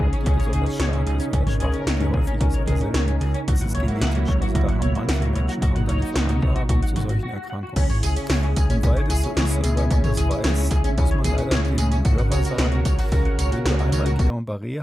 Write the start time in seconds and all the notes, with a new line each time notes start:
Already playing: C#3 C#4 D#4 G#4
0.00 C#2
0.13 C#4, closed hi-hat
0.26 C#2 C#4, kick, closed hi-hat
0.39 C#5, closed hi-hat
0.53 C#2 G#4, closed hi-hat
0.66 C#4, closed hi-hat
0.80 C#2 C#5, snare, closed hi-hat
0.93 C#4, closed hi-hat
1.06 C#2 G#4, closed hi-hat
1.20 C#4, closed hi-hat
1.33 C#2 C#4 A#4, kick, closed hi-hat
1.47 G#1 C#5, closed hi-hat, mid tom
1.60 C#2 G#4, closed hi-hat
1.73 C#4, closed hi-hat
1.87 C#2 C#5, snare, closed hi-hat
2.00 C#4, closed hi-hat
2.14 C#2 G#4, kick
2.27 C#4, closed hi-hat
2.40 C#2 C#4, kick, closed hi-hat
2.54 C#5, closed hi-hat
2.67 C#2 G#4, closed hi-hat, mid tom
2.81 C#4, closed hi-hat
2.94 C#2 C#5, snare, closed hi-hat
3.08 C#4, closed hi-hat
3.21 C#2 G#4, closed hi-hat
3.34 C#4, closed hi-hat
3.48 C#2 F#3 A#3 E4 F#4, kick, closed hi-hat
3.61 G#1 F#5, closed hi-hat
3.75 C#2 C#5, closed hi-hat
3.88 F#4, closed hi-hat
4.01 C#2 F#5, snare, closed hi-hat
4.15 F#4, closed hi-hat
4.28 C#2 C#5, kick
4.41 F#4, closed hi-hat
4.55 C#2 F#4, kick, closed hi-hat
4.68 F#5, closed hi-hat
4.82 C#2 C#5, closed hi-hat
4.95 F#4, closed hi-hat
5.08 C#2 F#5, snare, closed hi-hat
5.22 F#4, closed hi-hat
5.35 C#2 C#5, closed hi-hat
5.49 F#4, closed hi-hat
5.62 C#2 D#4 F#4, kick, closed hi-hat
5.75 G#1 F#5, closed hi-hat, mid tom
5.89 C#2 C#5, closed hi-hat
6.02 F#4, closed hi-hat
6.16 C#2 F#5, snare, closed hi-hat
6.29 F#4, closed hi-hat
6.42 C#2 C#5, kick
6.56 F#4, closed hi-hat
6.69 C#2 F#4, kick, closed hi-hat
6.83 F#5, closed hi-hat
6.96 G#1 F#4, closed hi-hat, mid tom
7.09 F#4, closed hi-hat
7.23 F#4
7.36 F#4
7.50 F#5
7.63 F#4
7.76 C#2 C#3 C#4 E4 G#4, kick, closed hi-hat, crash, tambourine
7.90 G#1 C#5, closed hi-hat, tambourine
8.03 C#2 G#4, closed hi-hat, tambourine
8.16 C#4, closed hi-hat, tambourine
8.30 C#2 C#5, snare, closed hi-hat, tambourine
8.43 C#4, closed hi-hat
8.56 C#2 G#4, kick, closed hi-hat, tambourine
8.70 C#4, closed hi-hat, tambourine
8.83 C#2 C#4, kick, closed hi-hat, tambourine
8.97 C#5, closed hi-hat
9.10 C#2 G#4, closed hi-hat, tambourine
9.23 C#4, closed hi-hat, tambourine
9.37 C#2 C#5, snare, closed hi-hat, tambourine
9.50 C#4, closed hi-hat, tambourine
9.64 C#2 G#4, closed hi-hat, tambourine
9.77 C#4, closed hi-hat, tambourine
9.90 C#2 C#4, kick, closed hi-hat, tambourine
10.04 G#1 C#5, closed hi-hat, mid tom, tambourine
10.17 C#2 G#4, closed hi-hat, tambourine
10.31 C#4, closed hi-hat, tambourine
10.44 C#2 C#5, snare, closed hi-hat, tambourine
10.57 C#4, closed hi-hat
10.71 C#2 G#4, kick, closed hi-hat, tambourine
10.84 C#4, closed hi-hat, tambourine
10.98 C#2 C#4, kick, closed hi-hat, tambourine
11.11 C#5, closed hi-hat
11.24 C#2 G#4, closed hi-hat, mid tom, tambourine
11.38 C#4, closed hi-hat, tambourine
11.51 C#2 C#5, snare, closed hi-hat, tambourine
11.65 C#4, closed hi-hat, tambourine
11.78 C#2 G#4, closed hi-hat, tambourine
11.91 C#4, closed hi-hat, tambourine
12.05 C#2 F#4 A#4, kick, closed hi-hat, tambourine
12.18 G#1 F#5, closed hi-hat, tambourine
12.32 C#2 C#5, closed hi-hat, tambourine
12.45 F#4, closed hi-hat, tambourine
12.58 C#2 F#5, snare, closed hi-hat, tambourine
12.72 F#4, closed hi-hat
12.85 C#2 C#5, kick, closed hi-hat, tambourine
12.99 F#4, closed hi-hat, tambourine
13.12 C#2 F#4, kick, closed hi-hat, tambourine
13.25 F#5, closed hi-hat
13.39 C#2 C#5, closed hi-hat, tambourine
13.52 F#4, closed hi-hat, tambourine
13.66 C#2 F#5, snare, closed hi-hat, tambourine
13.79 F#4, closed hi-hat, tambourine
13.92 C#2 C#5, closed hi-hat, tambourine
14.06 F#4, closed hi-hat, tambourine
14.19 C#2 F#4, kick, closed hi-hat, tambourine